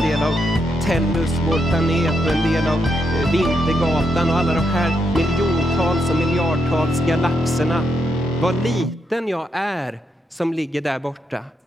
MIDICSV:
0, 0, Header, 1, 5, 480
1, 0, Start_track
1, 0, Key_signature, 1, "minor"
1, 0, Tempo, 575264
1, 468, Time_signature, 4, 2, 24, 8
1, 9196, End_track
2, 0, Start_track
2, 0, Title_t, "Lead electric guitar"
2, 0, Program_c, 0, 29
2, 0, Note_on_c, 0, 81, 94
2, 311, Note_on_c, 0, 83, 80
2, 321, Note_off_c, 0, 81, 0
2, 455, Note_off_c, 0, 83, 0
2, 1266, Note_on_c, 0, 76, 100
2, 1710, Note_off_c, 0, 76, 0
2, 1745, Note_on_c, 0, 76, 89
2, 1900, Note_on_c, 0, 79, 106
2, 1911, Note_off_c, 0, 76, 0
2, 2227, Note_off_c, 0, 79, 0
2, 2230, Note_on_c, 0, 81, 101
2, 2272, Note_off_c, 0, 81, 0
2, 2372, Note_on_c, 0, 79, 104
2, 2682, Note_off_c, 0, 79, 0
2, 2698, Note_on_c, 0, 76, 92
2, 2854, Note_off_c, 0, 76, 0
2, 2857, Note_on_c, 0, 74, 89
2, 3195, Note_off_c, 0, 74, 0
2, 3199, Note_on_c, 0, 76, 93
2, 4122, Note_off_c, 0, 76, 0
2, 4305, Note_on_c, 0, 76, 90
2, 6860, Note_off_c, 0, 76, 0
2, 9196, End_track
3, 0, Start_track
3, 0, Title_t, "Distorted electric guitar"
3, 0, Program_c, 1, 30
3, 0, Note_on_c, 1, 45, 105
3, 465, Note_off_c, 1, 45, 0
3, 466, Note_on_c, 1, 40, 109
3, 783, Note_off_c, 1, 40, 0
3, 808, Note_on_c, 1, 43, 107
3, 948, Note_off_c, 1, 43, 0
3, 951, Note_on_c, 1, 40, 89
3, 1904, Note_off_c, 1, 40, 0
3, 1912, Note_on_c, 1, 45, 102
3, 2384, Note_off_c, 1, 45, 0
3, 2388, Note_on_c, 1, 40, 120
3, 2704, Note_off_c, 1, 40, 0
3, 2720, Note_on_c, 1, 43, 108
3, 2860, Note_off_c, 1, 43, 0
3, 2863, Note_on_c, 1, 40, 96
3, 3820, Note_off_c, 1, 40, 0
3, 3826, Note_on_c, 1, 43, 90
3, 4289, Note_off_c, 1, 43, 0
3, 4292, Note_on_c, 1, 40, 104
3, 4308, Note_on_c, 1, 47, 111
3, 4321, Note_on_c, 1, 52, 102
3, 7314, Note_off_c, 1, 40, 0
3, 7330, Note_off_c, 1, 47, 0
3, 7342, Note_off_c, 1, 52, 0
3, 9196, End_track
4, 0, Start_track
4, 0, Title_t, "Fingered electric bass"
4, 0, Program_c, 2, 33
4, 0, Note_on_c, 2, 33, 89
4, 439, Note_off_c, 2, 33, 0
4, 462, Note_on_c, 2, 28, 97
4, 768, Note_off_c, 2, 28, 0
4, 787, Note_on_c, 2, 31, 90
4, 933, Note_off_c, 2, 31, 0
4, 950, Note_on_c, 2, 28, 94
4, 1875, Note_off_c, 2, 28, 0
4, 1908, Note_on_c, 2, 33, 94
4, 2354, Note_off_c, 2, 33, 0
4, 2384, Note_on_c, 2, 28, 90
4, 2689, Note_off_c, 2, 28, 0
4, 2712, Note_on_c, 2, 31, 94
4, 2855, Note_off_c, 2, 31, 0
4, 2871, Note_on_c, 2, 28, 83
4, 3796, Note_off_c, 2, 28, 0
4, 3825, Note_on_c, 2, 31, 93
4, 4272, Note_off_c, 2, 31, 0
4, 4303, Note_on_c, 2, 28, 87
4, 7291, Note_off_c, 2, 28, 0
4, 9196, End_track
5, 0, Start_track
5, 0, Title_t, "Cajon"
5, 0, Note_on_c, 9, 38, 105
5, 81, Note_off_c, 9, 38, 0
5, 462, Note_on_c, 9, 36, 111
5, 545, Note_off_c, 9, 36, 0
5, 789, Note_on_c, 9, 36, 109
5, 872, Note_off_c, 9, 36, 0
5, 954, Note_on_c, 9, 38, 104
5, 1037, Note_off_c, 9, 38, 0
5, 1425, Note_on_c, 9, 36, 109
5, 1509, Note_off_c, 9, 36, 0
5, 1915, Note_on_c, 9, 38, 110
5, 1999, Note_off_c, 9, 38, 0
5, 2384, Note_on_c, 9, 36, 110
5, 2468, Note_off_c, 9, 36, 0
5, 2711, Note_on_c, 9, 36, 102
5, 2795, Note_off_c, 9, 36, 0
5, 2879, Note_on_c, 9, 38, 116
5, 2962, Note_off_c, 9, 38, 0
5, 3279, Note_on_c, 9, 38, 32
5, 3342, Note_on_c, 9, 36, 113
5, 3363, Note_off_c, 9, 38, 0
5, 3425, Note_off_c, 9, 36, 0
5, 3824, Note_on_c, 9, 36, 101
5, 3908, Note_off_c, 9, 36, 0
5, 4300, Note_on_c, 9, 36, 108
5, 4303, Note_off_c, 9, 36, 0
5, 4303, Note_on_c, 9, 36, 98
5, 4387, Note_off_c, 9, 36, 0
5, 9196, End_track
0, 0, End_of_file